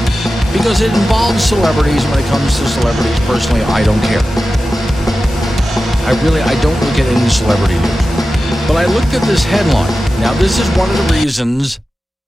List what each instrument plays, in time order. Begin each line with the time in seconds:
0.06 picked electric bass A1, kick, crash
0.25 picked electric bass A1, snare
0.42 picked electric bass D2, kick, open hi-hat
0.59 picked electric bass A1, snare
0.75 picked electric bass A1, kick, open hi-hat
0.94 picked electric bass A1, snare
1.10 picked electric bass E1, kick, open hi-hat
1.29 picked electric bass G1, snare
1.45 picked electric bass G1, kick, open hi-hat
1.63 picked electric bass G1, snare
1.80 picked electric bass C2, kick, open hi-hat
1.98 picked electric bass G1, snare
2.14 picked electric bass G1, kick, open hi-hat
2.33 picked electric bass G1, snare
2.49 picked electric bass D2, kick, open hi-hat
2.66 picked electric bass D2, snare
2.82 picked electric bass D2, kick, crash
3.00 picked electric bass D2, snare
3.16 picked electric bass G2, kick, open hi-hat
3.34 picked electric bass D2, snare
3.50 picked electric bass D2, kick, open hi-hat
3.68 picked electric bass D2, snare
3.84 picked electric bass A1, kick, open hi-hat
4.03 picked electric bass A1, snare
4.20 picked electric bass G1, kick, open hi-hat
4.37 picked electric bass G1, snare
4.54 picked electric bass C2, kick, open hi-hat
4.72 picked electric bass G1, snare
4.88 picked electric bass G1, kick, open hi-hat
5.07 picked electric bass G1, snare
5.24 picked electric bass D2, kick, open hi-hat
5.41 picked electric bass G1, snare
5.58 picked electric bass A1, kick, crash
5.76 picked electric bass A1, snare
5.93 picked electric bass D2, kick, open hi-hat
6.12 picked electric bass A1, snare
6.28 picked electric bass A1, kick, open hi-hat
6.46 picked electric bass A1, snare
6.63 picked electric bass E1, kick, open hi-hat
6.81 picked electric bass G1, snare
6.97 picked electric bass G1, kick, open hi-hat
7.16 picked electric bass G1, snare
7.32 picked electric bass C2, kick, open hi-hat
7.49 picked electric bass G1, snare
7.66 picked electric bass G1, kick, open hi-hat
7.84 picked electric bass G1, snare
8.00 picked electric bass E2, kick, open hi-hat
8.18 picked electric bass D2, snare
8.34 picked electric bass D2, kick, crash
8.52 picked electric bass D2, snare
8.68 picked electric bass G2, kick, open hi-hat
8.87 picked electric bass D2, snare
9.03 picked electric bass D2, kick, open hi-hat
9.22 picked electric bass D2, snare
9.38 picked electric bass A1, kick, open hi-hat
9.54 picked electric bass F#1, snare
9.71 picked electric bass G1, kick, open hi-hat
9.89 picked electric bass G1, snare
10.07 picked electric bass C2, kick, open hi-hat
10.25 picked electric bass G1, snare
10.41 picked electric bass D2, kick, snare
10.58 picked electric bass D2, snare
10.75 picked electric bass A1, kick, snare
10.94 picked electric bass D2, snare
11.09 picked electric bass G1, kick, crash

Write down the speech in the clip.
because it involves celebrities, and when it comes to celebrities, personally, I don't care. I really I don't look at any celebrity news. But I looked at this headline. Now, this is one of the reasons